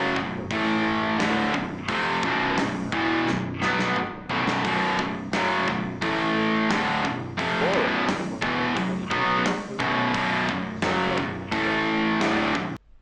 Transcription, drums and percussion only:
0.16 kick
0.51 kick, open hi-hat
1.20 snare, open hi-hat
1.54 kick
1.89 kick, open hi-hat
2.23 kick
2.58 snare, open hi-hat
2.92 kick
3.28 snare
3.62 snare
3.79 snare
3.96 mid tom
4.29 floor tom
4.47 snare
4.65 kick, open hi-hat
4.99 kick
5.33 snare, open hi-hat
5.68 kick
6.02 kick, open hi-hat
6.71 snare, open hi-hat
7.05 kick
7.39 kick, open hi-hat
7.74 kick
8.09 snare, open hi-hat
8.42 kick
8.77 kick, open hi-hat
9.11 kick
9.46 snare, open hi-hat
9.80 kick
10.14 kick, open hi-hat
10.49 kick
10.82 snare, open hi-hat
11.18 kick
11.52 kick, open hi-hat
12.21 snare, open hi-hat
12.55 kick

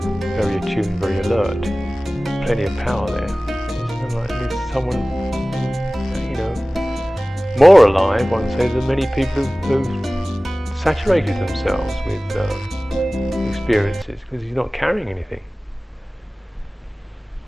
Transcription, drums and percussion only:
0.02 long guiro, maracas
0.42 short guiro, maracas
0.63 short guiro, maracas
0.83 long guiro, maracas
1.03 maracas
1.24 short guiro, maracas
1.44 short guiro, maracas
1.65 long guiro, maracas
2.06 short guiro, maracas
2.26 short guiro, maracas
2.46 long guiro, maracas
2.87 short guiro, maracas
3.08 short guiro, maracas
3.28 long guiro, maracas
3.69 short guiro, maracas
3.90 short guiro, maracas
4.10 long guiro, maracas
4.51 short guiro, maracas
4.71 short guiro, maracas
4.91 long guiro, maracas
5.33 short guiro, maracas
5.53 short guiro, maracas
5.73 long guiro, maracas
6.14 short guiro, maracas
6.35 short guiro, maracas
6.55 long guiro, maracas
6.96 short guiro, maracas
7.17 short guiro, maracas
7.37 long guiro, maracas
7.57 maracas
7.78 short guiro, maracas
7.99 short guiro, maracas
8.19 long guiro, maracas
8.60 short guiro, maracas
8.80 short guiro, maracas
9.01 long guiro, maracas
9.22 maracas
9.43 short guiro, maracas
9.63 short guiro, maracas
9.84 long guiro, maracas
10.04 maracas
10.25 short guiro, maracas
10.46 short guiro, maracas
10.66 long guiro, maracas
10.87 maracas
11.07 short guiro, maracas
11.28 short guiro, maracas
11.48 long guiro, maracas
11.69 maracas
11.89 short guiro, maracas
12.09 short guiro, maracas
12.30 long guiro, maracas
12.50 maracas
12.71 short guiro, maracas
12.91 short guiro, maracas
13.12 long guiro, maracas
13.32 maracas
13.53 short guiro, maracas
13.73 short guiro, maracas
13.94 long guiro, maracas

